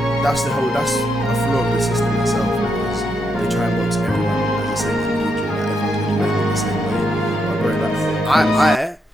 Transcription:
0.00 1.88 A#1 medium
0.00 4.05 A#1 medium
0.00 1.88 A#2 medium
0.00 4.04 C#3 medium
0.00 4.04 G#3 medium
0.00 4.05 A#3 medium
0.00 4.06 A#3 medium
0.00 0.45 C#4 medium
0.00 4.05 G#4 medium
0.00 4.05 A#4 medium
0.00 0.45 C#5 loud
0.00 0.52 C#5 loud
0.00 0.45 A#5 loud
0.00 0.45 C#6 loud
0.48 1.18 G#3 medium
0.48 1.18 A#3 medium
0.48 1.20 C4 medium
0.48 1.18 A#4 medium
0.48 1.23 C5 loud
0.48 1.24 C5 loud
0.48 1.21 G#5 loud
0.48 1.21 C6 loud
1.21 1.88 G#3 medium
1.21 1.91 A#3 loud
1.21 1.88 A#3 medium
1.21 1.91 A#4 loud
1.21 1.92 A#4 medium
1.21 1.88 A#4 medium
1.21 1.90 F5 medium
1.21 1.91 A#5 loud
1.91 4.05 A#1 medium
1.91 4.05 A#2 medium
1.91 2.61 G#3 medium
1.91 2.63 G#4 loud
1.91 2.65 G#4 medium
1.91 2.61 F5 medium
1.91 2.61 G#5 loud
2.62 3.35 F#3 medium
2.62 3.30 G#3 medium
2.62 3.31 A#3 medium
2.62 3.35 F#4 loud
2.62 3.34 F#4 medium
2.62 3.31 A#4 medium
2.62 3.33 D#5 medium
2.62 3.34 F#5 loud
3.34 4.09 F3 medium
3.34 4.05 G#3 medium
3.34 4.05 A#3 medium
3.34 4.09 F4 loud
3.34 4.11 F4 medium
3.34 4.05 A#4 medium
3.34 4.09 C#5 medium
3.34 4.08 F5 loud
4.08 6.17 G#1 medium
4.08 8.30 G#1 medium
4.08 5.10 G#2 loud
4.08 6.17 G#2 medium
4.08 8.30 D#3 medium
4.08 8.30 G#3 medium
4.08 8.18 A#3 medium
4.08 8.31 A#3 medium
4.08 4.79 C4 medium
4.08 8.18 G#4 medium
4.08 8.30 A#4 medium
4.08 4.82 C5 loud
4.08 4.81 C5 loud
4.08 4.79 G#5 loud
4.08 4.78 C6 loud
4.78 5.46 G#3 medium
4.78 5.50 A#3 medium
4.78 5.46 A#3 medium
4.78 5.52 A#4 medium
4.78 5.52 A#4 loud
4.78 5.47 A#4 medium
4.78 5.49 D#5 loud
4.78 5.50 A#5 loud
5.49 6.17 G#3 medium
5.49 6.20 G#3 loud
5.49 6.17 A#3 medium
5.49 6.03 G#4 loud
5.49 6.05 G#4 loud
5.49 6.17 A#4 medium
5.49 5.91 D#5 medium
5.49 6.20 G#5 loud
6.20 8.30 G#1 medium
6.20 8.30 G#2 medium
6.20 6.91 F#3 medium
6.20 6.65 F#4 loud
6.20 6.66 F#4 loud
6.20 6.90 D#5 loud
6.20 6.90 F#5 loud
6.90 7.61 F3 medium
6.90 7.57 G#3 medium
6.90 7.57 A#3 medium
6.90 7.61 F4 loud
6.90 7.64 F4 loud
6.90 7.57 A#4 medium
6.90 7.60 C#5 loud
6.90 7.61 F5 loud
7.60 8.34 D#3 loud
7.60 8.30 G#3 medium
7.60 8.30 A#3 medium
7.60 8.34 D#4 medium
7.60 8.34 D#4 loud
7.60 8.31 A#4 medium
7.60 8.34 C5 medium
7.60 8.33 D#5 loud
8.33 8.75 A1 medium
8.33 8.75 A2 medium
8.33 8.75 C#3 medium
8.33 8.75 B3 medium
8.33 8.75 D#4 loud
8.33 8.75 A4 medium
8.33 8.75 D#5 loud
8.33 8.75 B5 loud
8.33 8.75 D#6 loud

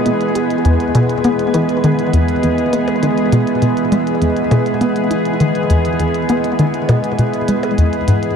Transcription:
0.00 8.36 E3 medium
0.00 8.36 G#3 medium
0.00 8.36 B3 medium
0.00 8.36 G#4 medium
0.00 8.36 B4 medium
0.06 0.19 B2 medium
0.06 closed hi-hat medium
0.21 closed hi-hat soft
0.35 0.57 G#3 medium
0.35 closed hi-hat medium
0.50 closed hi-hat soft
0.65 0.78 E2 medium
0.65 closed hi-hat medium
0.80 closed hi-hat soft
0.95 1.17 B2 loud
0.95 closed hi-hat medium
1.10 closed hi-hat soft
1.24 1.53 B3 medium
1.24 closed hi-hat medium
1.39 closed hi-hat soft
1.54 1.67 E3 medium
1.54 closed hi-hat medium
1.69 closed hi-hat soft
1.84 2.12 D#3 medium
1.84 closed hi-hat medium
1.99 closed hi-hat soft
2.13 2.35 E2 medium
2.13 closed hi-hat medium
2.29 closed hi-hat soft
2.43 2.65 E2 medium
2.43 closed hi-hat medium
2.58 closed hi-hat soft
2.73 2.95 B3 medium
2.73 closed hi-hat medium
2.88 closed hi-hat soft
2.88 percussion blips soft
3.03 3.16 D#3 medium
3.03 closed hi-hat medium
3.18 closed hi-hat soft
3.32 3.46 B2 medium
3.32 closed hi-hat medium
3.47 closed hi-hat soft
3.62 3.75 B2 medium
3.62 closed hi-hat medium
3.77 closed hi-hat soft
3.92 4.14 G#3 medium
3.92 closed hi-hat medium
4.07 closed hi-hat soft
4.22 4.35 E2 medium
4.22 closed hi-hat medium
4.37 closed hi-hat soft
4.51 4.73 B2 loud
4.51 closed hi-hat medium
4.51 percussion blips medium
4.66 closed hi-hat soft
4.81 5.09 B3 medium
4.81 closed hi-hat medium
4.96 closed hi-hat soft
5.11 5.24 E3 medium
5.11 closed hi-hat medium
5.25 closed hi-hat soft
5.40 5.69 D#3 medium
5.40 closed hi-hat medium
5.55 closed hi-hat soft
5.70 5.92 E2 medium
5.70 closed hi-hat medium
5.85 closed hi-hat soft
6.00 6.22 E2 medium
6.00 closed hi-hat medium
6.15 closed hi-hat soft
6.29 6.51 B3 medium
6.29 closed hi-hat medium
6.44 closed hi-hat soft
6.59 6.72 D#3 medium
6.59 closed hi-hat medium
6.74 closed hi-hat soft
6.89 7.02 B2 medium
6.89 closed hi-hat medium
6.89 percussion blips medium
7.04 closed hi-hat soft
7.19 7.32 B2 medium
7.19 closed hi-hat medium
7.34 closed hi-hat soft
7.48 7.70 G#3 medium
7.48 closed hi-hat medium
7.63 closed hi-hat soft
7.63 percussion blips soft
7.78 7.91 E2 medium
7.78 closed hi-hat medium
7.93 closed hi-hat soft
8.08 8.36 G#2 medium
8.08 closed hi-hat medium
8.23 closed hi-hat soft

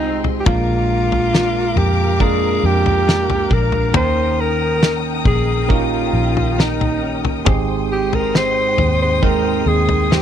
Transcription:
0.00 0.42 C2 medium
0.00 0.47 F3 medium
0.00 0.37 G#3 medium
0.00 0.43 G#3 medium
0.00 0.37 C4 medium
0.00 0.55 C4 medium
0.00 0.25 D#4 medium
0.00 0.37 D#4 medium
0.00 0.55 D#4 medium
0.00 0.38 F4 medium
0.00 0.38 G4 medium
0.00 0.46 G#4 medium
0.00 0.43 D#5 medium
0.00 0.45 G5 medium
0.00 0.43 C6 medium
0.24 floor tom medium
0.40 0.47 G4 medium
0.46 1.72 A#1 loud
0.46 3.94 A#2 medium
0.46 1.73 A#2 medium
0.46 2.11 G#3 medium
0.46 2.11 A#3 medium
0.46 2.11 D4 medium
0.46 1.79 F4 loud
0.46 2.12 F4 medium
0.46 2.11 A#4 medium
0.46 1.34 A#4 medium
0.46 7.43 A#4 medium
0.46 3.91 F5 medium
0.46 3.91 A#5 medium
0.46 3.91 D6 medium
0.46 kick loud
0.46 floor tom loud
1.12 floor tom medium
1.33 2.19 D4 medium
1.33 2.20 F4 medium
1.33 2.21 A#4 medium
1.33 snare loud
1.76 2.59 F2 medium
1.76 2.23 G4 medium
1.76 floor tom medium
2.20 3.85 G#3 medium
2.20 3.85 A#3 medium
2.20 3.86 D4 medium
2.20 3.06 D4 medium
2.20 3.86 F4 medium
2.20 3.07 F4 medium
2.20 2.67 G#4 medium
2.20 3.86 A#4 medium
2.20 3.08 A#4 medium
2.20 kick medium
2.63 3.46 F2 medium
2.63 3.55 G4 loud
2.86 floor tom medium
3.07 3.49 D4 medium
3.07 4.03 F4 medium
3.07 3.94 A#4 medium
3.07 snare loud
3.30 floor tom medium
3.50 3.91 A#1 medium
3.50 4.03 D4 medium
3.50 3.95 A#4 medium
3.50 kick medium
3.72 floor tom medium
3.94 5.21 D#2 loud
3.94 7.47 D#3 medium
3.94 5.22 D#3 medium
3.94 5.61 A#3 medium
3.94 5.61 C#4 medium
3.94 5.61 D#4 medium
3.94 5.61 A#4 medium
3.94 4.82 A#4 medium
3.94 4.42 C5 medium
3.94 5.61 G5 medium
3.94 7.44 G5 medium
3.94 7.44 A#5 medium
3.94 7.44 D#6 medium
3.94 floor tom loud
4.40 5.00 A#4 medium
4.82 5.69 C#4 medium
4.82 5.70 D#4 medium
4.82 5.70 A#4 medium
4.82 snare loud
5.25 6.10 A#1 medium
5.25 5.68 G#4 medium
5.25 kick medium
5.25 floor tom medium
5.68 7.38 A#3 medium
5.68 7.37 C#4 medium
5.68 6.57 C#4 medium
5.68 7.37 D#4 medium
5.68 6.58 D#4 medium
5.68 6.63 F4 medium
5.68 7.38 G4 medium
5.68 7.38 A#4 medium
5.68 6.58 A#4 medium
5.68 kick medium
6.13 7.43 A#1 medium
6.37 floor tom medium
6.58 7.01 C#4 medium
6.58 8.34 D#4 medium
6.58 7.26 D#4 medium
6.58 7.47 A#4 medium
6.58 snare loud
6.81 floor tom medium
7.02 7.56 C#4 medium
7.25 floor tom medium
7.45 8.75 G#1 loud
7.45 8.74 G#2 medium
7.45 10.22 G#2 medium
7.45 9.13 G#3 medium
7.45 10.22 G#3 medium
7.45 9.13 C4 medium
7.45 9.14 D#4 medium
7.45 9.14 G4 medium
7.45 9.14 G#4 medium
7.45 8.34 C5 medium
7.45 10.22 G5 medium
7.45 10.22 C6 medium
7.45 10.22 D#6 medium
7.45 kick loud
7.45 floor tom loud
7.92 8.16 G4 medium
8.13 8.38 A#4 medium
8.13 floor tom medium
8.34 9.21 C4 medium
8.34 9.23 D#4 medium
8.34 9.23 C5 medium
8.34 9.01 C5 loud
8.34 snare loud
8.78 9.62 D#2 medium
8.78 floor tom medium
9.02 9.25 C5 medium
9.22 10.22 G#3 medium
9.22 10.22 C4 medium
9.22 10.09 C4 medium
9.22 10.22 D#4 medium
9.22 10.11 D#4 medium
9.22 10.22 A#4 medium
9.22 9.69 A#4 medium
9.22 10.11 C5 medium
9.22 10.22 G5 medium
9.22 kick medium
9.66 10.22 D#2 medium
9.66 10.15 G#4 medium
9.89 floor tom medium
10.10 10.22 C4 medium
10.10 10.22 D#4 medium
10.10 10.22 G4 medium
10.10 10.22 C5 medium
10.10 snare loud

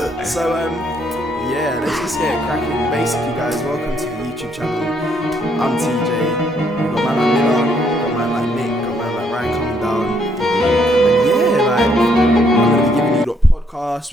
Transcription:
0.00 2.10 D#2 soft
0.00 0.20 D#4 soft
0.00 0.53 F#4 soft
0.17 0.39 F#4 soft
0.17 0.25 F5 medium
0.38 0.57 D#4 soft
0.38 0.56 F#5 medium
0.57 0.78 F#4 soft
0.57 0.96 A#4 soft
0.57 0.65 G#5 medium
0.77 0.96 D#4 soft
0.77 0.99 A#5 medium
0.96 1.17 D#4 soft
0.96 1.35 B4 soft
0.96 1.94 B5 medium
1.16 1.37 F4 soft
1.35 1.56 D#4 soft
1.35 1.74 G#4 soft
1.55 1.73 F4 soft
1.74 1.94 D#4 soft
1.74 2.13 D#4 soft
1.93 2.12 F4 soft
2.12 2.55 D2 medium
2.12 2.34 D4 soft
2.12 2.52 F4 medium
2.12 2.34 A#5 medium
2.32 2.51 F4 soft
2.32 2.51 F5 medium
2.52 2.93 D#2 medium
2.52 2.74 D#4 soft
2.52 2.92 F#4 medium
2.52 2.60 F#5 medium
2.72 2.93 F#4 soft
2.72 2.86 G#5 medium
2.85 2.94 F#5 medium
2.93 3.37 A#2 medium
2.93 3.36 G#4 medium
2.93 3.15 A#4 soft
2.93 3.16 F5 medium
3.14 3.33 G#4 soft
3.14 3.35 D5 medium
3.34 4.40 D#3 soft
3.34 3.57 D#4 soft
3.34 4.40 F#4 soft
3.34 3.79 D5 soft
3.56 3.76 F#4 soft
3.77 3.85 A#4 soft
3.77 4.41 D#5 soft
3.98 4.06 F#4 soft
4.19 4.27 G#4 soft
4.40 4.60 A#4 soft
4.61 4.69 D#3 soft
4.61 5.38 D#4 medium
4.61 4.82 F#4 medium
4.61 4.69 D#5 soft
4.81 4.90 D#3 soft
4.81 5.04 D#4 medium
4.81 4.90 D#5 soft
5.02 5.10 D#3 soft
5.02 5.23 F4 medium
5.02 5.11 D#5 soft
5.21 5.30 D#3 soft
5.21 5.41 F#4 medium
5.21 5.31 D#5 soft
5.42 5.50 D#3 soft
5.42 5.80 A#3 medium
5.42 5.63 G#4 medium
5.42 5.50 D#5 soft
5.61 5.69 D#3 medium
5.61 5.82 A#4 medium
5.61 5.69 D#5 soft
5.80 5.88 D#3 medium
5.80 6.18 B3 medium
5.80 6.77 B4 medium
5.80 5.88 F5 medium
6.00 6.08 D#3 medium
6.00 6.08 F5 medium
6.19 6.27 D#3 medium
6.19 6.58 B3 medium
6.19 6.27 F5 medium
6.39 6.47 D#3 medium
6.39 6.47 F5 medium
6.58 6.66 D#3 medium
6.58 6.98 G#3 medium
6.58 6.66 F5 medium
6.78 6.85 D#3 medium
6.78 6.85 F5 medium
6.96 7.77 D3 medium
6.96 7.75 A#3 medium
6.96 7.05 A#4 medium
6.96 7.77 F5 medium
7.16 7.37 F#4 medium
7.36 7.55 G#4 medium
7.55 7.60 A#4 medium
7.67 7.75 F4 medium
7.76 8.17 D#3 medium
7.76 8.17 B3 medium
7.76 8.09 G#4 medium
7.76 7.98 F#5 medium
7.96 8.18 F5 soft
8.08 8.16 F#4 medium
8.16 8.98 A#2 soft
8.16 9.19 A#3 soft
8.16 8.59 F4 medium
8.16 8.54 D#5 soft
8.58 8.80 F#4 medium
8.58 8.80 D#5 medium
8.78 9.01 G#4 medium
8.78 9.00 C#5 soft
8.99 9.20 A#2 soft
8.99 9.19 A#4 medium
8.99 9.21 D5 medium
9.19 9.39 G#4 medium
9.19 9.40 D#5 soft
9.40 9.74 D#2 medium
9.40 9.60 F#4 medium
9.40 9.59 D#5 soft
9.61 9.69 D#4 medium
9.80 10.21 G#3 medium
9.80 10.02 F4 medium
10.01 10.19 F#4 medium
10.19 10.61 F#3 medium
10.19 10.27 G#4 medium
10.40 10.61 A#4 medium
10.60 10.93 D#2 medium
10.60 10.99 B3 medium
10.60 11.58 B4 medium
10.60 10.79 F5 medium
10.99 11.79 G#3 medium
11.58 11.66 G#4 medium
11.77 12.09 D2 medium
11.77 12.54 A#3 medium
11.77 11.85 A#4 loud
11.77 11.96 F5 medium
11.96 12.15 F4 medium
12.15 12.49 D#2 medium
12.15 12.23 F#4 medium
12.15 12.34 F#5 medium
12.35 12.39 G#4 medium
12.47 12.57 F#4 medium
12.55 12.89 A#2 medium
12.55 12.95 G#3 medium
12.55 12.75 F4 medium
12.55 12.73 G#5 medium
12.76 12.95 D4 medium
12.95 13.24 D#3 medium
12.95 13.24 F#3 medium
12.95 13.24 D4 medium
12.95 13.15 F#5 soft

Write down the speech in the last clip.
so um, yeah, let's just get it cracking. Basically, guys, welcome to the YouTube channel. I'm TJ. We got man like Miller, got man like Nick, got man like Ryan coming down, You dig? and yeah, like I'm gonna be giving you lot podcasts.